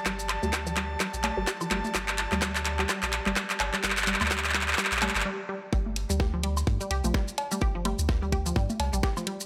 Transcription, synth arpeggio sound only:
X:1
M:4/4
L:1/16
Q:"Swing 16ths" 1/4=127
K:Gm
V:1 name="Synth arpeggio sound" clef=bass
G, z2 G, G F, G, z G, z2 G, G F, G, z | G, z2 G, G, z2 G, G, z2 G, G, z2 G, | G, z G, z G, z G, z G, z G, z G, z G, z | G, z2 G, G F, G, z2 G, G F, G, z2 G, |
G F, G, z2 G, G F, G, z2 G, G F, G, z |]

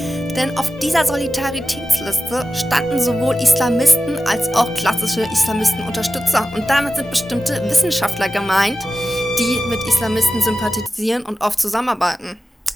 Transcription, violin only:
X:1
M:3/4
L:1/8
Q:1/4=84
K:Ador
V:1 name="Violin"
d2 c2 g2 | f2 e2 d f | g2 a g =f2 | e d c2 g2 |
d'3 b3 |]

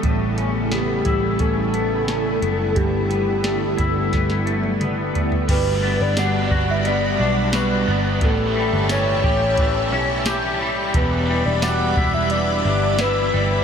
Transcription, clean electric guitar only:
X:1
M:4/4
L:1/8
Q:1/4=88
K:Glyd
V:1 name="Clean electric guitar"
A,, C B, E C B, C B, | G,, B, A, E B, A, B, A, | G, B, D F B, D F B, | A,, G, C G E, C G G, |
E,, G, D E E, D E G, |]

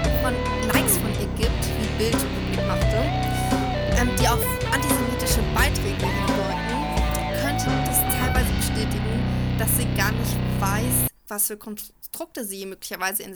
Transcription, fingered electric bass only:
X:1
M:4/4
L:1/8
Q:"Swing" 1/4=87
K:Bm
V:1 name="Fingered electric bass" clef=bass
D,,,2 B,,,, B,,,, D,,,2 B,,,,2 | B,,,,3 F,,, B,,,, B,,,,2 D,,, | F,,, B,,,, A,,,4 C,,,2 | B,,,,8 |]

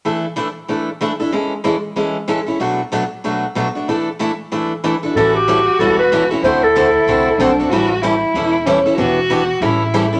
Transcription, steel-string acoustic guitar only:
X:1
M:4/4
L:1/8
Q:"Swing" 1/4=188
K:Emix
V:1 name="Steel-string acoustic guitar"
[E,A,DEA] z [E,A,DEA] z [E,A,DEA] z [E,A,DEA] [DEA] | [E,G,CEA] z [E,G,CEA] z [E,G,CEA] z [E,G,CEA] [CEA] | [B,,F,A,DF] z [B,,F,A,DF] z [B,,F,A,DF] z [B,,F,A,DF] [A,DF] | [E,A,DEA] z [E,A,DEA] z [E,A,DEA] z [E,A,DEA] [DEA] |
[K:Amix] [E,G,CEA] z [E,G,CEA] z [E,G,CEA] z [E,G,CEA] [CEA] | [D,A,=CFA] z [D,A,CFA] z [D,A,CFA] z [D,A,CFA] [CFA] | [E,G,CEA] z [E,G,CEA] z [E,G,CEA] z [E,G,CEA] [CEA] | [E,B,DG] z [E,B,DG] z [E,G,CEA] z [E,G,CEA] [CEA] |]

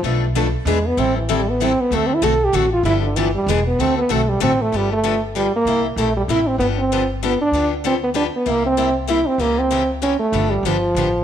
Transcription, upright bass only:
X:1
M:3/4
L:1/8
Q:"Swing" 1/4=192
K:Gmix
V:1 name="Upright bass" clef=bass
B,,,4 E,,2 | A,,,6 | D,,2 B,,,2 A,,,2 | G,,,4 E,,,2 |
D,,2 B,,,2 A,,,2 | G,,,6 | C,,2 _B,,,2 A,,,2 | G,,,6 |
D,,6 | C,,6 | ^C,,6 | G,,,2 G,,,2 A,,,2 |]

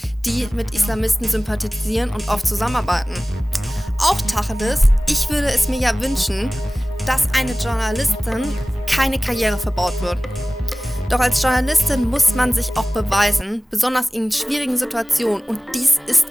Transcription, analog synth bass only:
X:1
M:4/4
L:1/8
Q:1/4=125
K:G#m
V:1 name="Analog synth bass" clef=bass
z G,,, z G,,, z G,,, z G,,, | z G,,, z G,,, z G,,, z G,,, | z G,,, z G,,, z G,,, z G,,, | z G,,, z G,,, z G,,, z G,,, |
z G,,, z G,,, z G,,, z G,,, | z G,,, z G,,, z G,,, z G,,, | z G,,, z G,,, z G,,, z G,,, |]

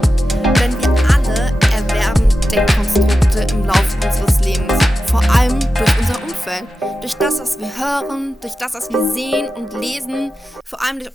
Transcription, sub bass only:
X:1
M:4/4
L:1/16
Q:"Swing 16ths" 1/4=113
K:Fdor
V:1 name="Sub bass" clef=bass
F,,,2 z F,,, z2 C,,2 z F,,,2 z2 F,,,2 z | F,,,2 z F,,, z2 C,,2 z F,,,2 z2 F,,,2 z | F,,,2 z F,,, z2 C,,2 z F,,,2 z2 F,, z2 | z16 |
z16 |]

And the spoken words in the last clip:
Denn wir alle erwerben Denkkonstrukte im Laufe unseres Lebens. Vor allem durch unser Umfeld. Durch das, was wir hören, durch das, was wir sehen und lesen, vor allem durch